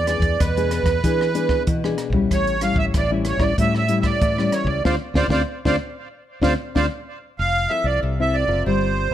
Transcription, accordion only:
0.08 D5
0.40 B4
2.33 C#5
2.63 F5
2.78 E5
2.97 D5
3.28 C#5
3.41 D5
3.60 E5
3.77 E5
4.00 E5
4.05 D5
4.53 C#5
4.67 D5
4.85 C5 D5 F5
5.16 C5 D5 F5
5.31 C5 D5 F5
5.67 C5 D5 F5
6.43 C5 D5 F5
6.76 C5 D5 F5
7.39 F5
7.69 E5
7.86 D5
8.21 E5
8.33 D5
8.67 C5

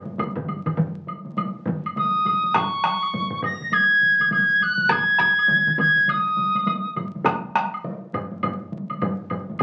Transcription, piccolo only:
1.97 D#6
2.55 C#6
3.44 A#6
3.73 G#6
4.32 G#6
4.63 F#6
4.92 G#6
5.80 G#6
6.10 D#6

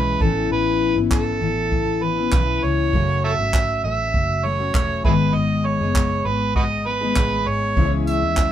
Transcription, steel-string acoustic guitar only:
Already playing: E3 G#3 C#4 E4
0.20 A2 E3 B3 C#4 E4
0.96 B3 C#4 E4
1.40 E3 B3 C#4 E4
2.01 E3 B3 C#4 E4
2.18 B3 C#4 E4
2.33 E3 B3 C#4 E4
2.93 F#2 C#3 F#3 A3 C#4 F#4
3.39 F#3 A3 C#4 F#4
3.84 F#3 A3 C#4 F#4
4.45 F#3 A3 C#4 F#4
4.59 F#3 A3 C#4 F#4
4.74 F#3 A3 C#4 F#4
5.06 G#2 D#3 G#3 B3 D#4 G#4
5.81 G#3 B3 D#4 G#4
6.26 G#3 B3 D#4 G#4
6.87 G#3 B3 D#4 G#4
7.01 G#3 B3 D#4 G#4
7.16 G#3 B3 D#4 G#4
7.76 C#3 E3 G#3 C#4 E4
8.21 G#3 C#4 E4

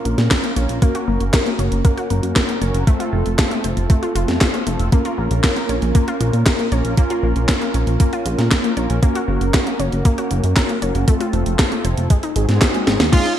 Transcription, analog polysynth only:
Already playing: A#3 C#4 F4 A#4
0.56 A#3 C#4 F4 A#4
0.82 A#3 C#4 F#4 A#4
2.62 A#3 C#4 F#4 A#4
2.87 A3 C4 F4 A4
4.67 A3 C4 F4 A4
4.92 A#3 C#4 F4 A#4
6.72 A#3 C#4 F4 A#4
6.98 A#3 C#4 F4 A#4
8.77 A#3 C#4 F4 A#4
9.03 A#3 C#4 F#4 A#4
10.82 A#3 C#4 F#4 A#4
11.08 A3 C4 F4 A4
12.36 C4 D#4 F#4 G#4
12.49 C4 D#4 F#4 G#4
13.13 C#4 D#4 F4 G#4

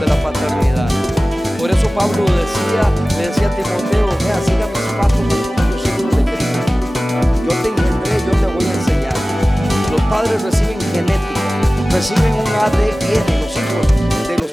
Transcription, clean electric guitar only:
0.07 muted clean electric guitar stroke
0.35 F#4 G4 A4 B4
1.04 muted clean electric guitar stroke
1.17 F#4 G4 A4 B4
1.72 muted clean electric guitar stroke
1.86 muted clean electric guitar stroke
2.13 muted clean electric guitar stroke
2.27 muted clean electric guitar stroke
2.54 F#4 G4 A4 B4
3.24 muted clean electric guitar stroke
3.37 F#4 G4 A4 B4
3.64 D4 G4 B4 C5
4.06 muted clean electric guitar stroke
4.34 muted clean electric guitar stroke
4.47 muted clean electric guitar stroke
4.74 D4 G4 B4 C5
5.44 muted clean electric guitar stroke
5.57 D4 G4 B4 C5
6.12 muted clean electric guitar stroke
6.26 muted clean electric guitar stroke
6.54 muted clean electric guitar stroke
6.68 muted clean electric guitar stroke
6.95 D4 F#4 A4 B4
7.64 muted clean electric guitar stroke
7.77 D4 F#4 A4 B4
8.33 muted clean electric guitar stroke
8.47 muted clean electric guitar stroke
8.74 muted clean electric guitar stroke
8.87 muted clean electric guitar stroke
9.15 F#4 G4 A4 B4
9.84 muted clean electric guitar stroke
9.98 F#4 G4 A4 D5
10.53 muted clean electric guitar stroke
10.67 muted clean electric guitar stroke
10.95 muted clean electric guitar stroke
11.08 muted clean electric guitar stroke
11.35 F#4 G4 A4 B4
12.05 muted clean electric guitar stroke
12.18 F#4 G4 A4 B4
12.45 D4 G4 B4 C5
12.87 muted clean electric guitar stroke
13.15 muted clean electric guitar stroke
13.28 muted clean electric guitar stroke
13.56 D4 G4 B4 C5
14.25 muted clean electric guitar stroke

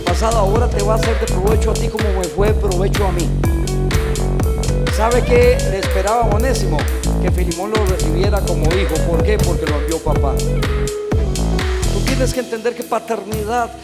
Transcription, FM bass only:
0.31 F#1
0.70 F#1
1.27 F#1
1.42 A1
1.66 F#1
2.38 F#1
2.62 F#1
4.16 F#1
4.54 F#1
5.11 F#1
5.26 A1
5.50 F#1
6.22 F#1
6.46 F#1
7.03 A1
7.99 F#1
8.38 F#1
8.96 F#1
9.10 A1
9.34 F#1
10.06 F#1
10.30 F#1
10.64 F#1
11.12 F#1
11.36 A1
11.83 E1
12.07 F#1

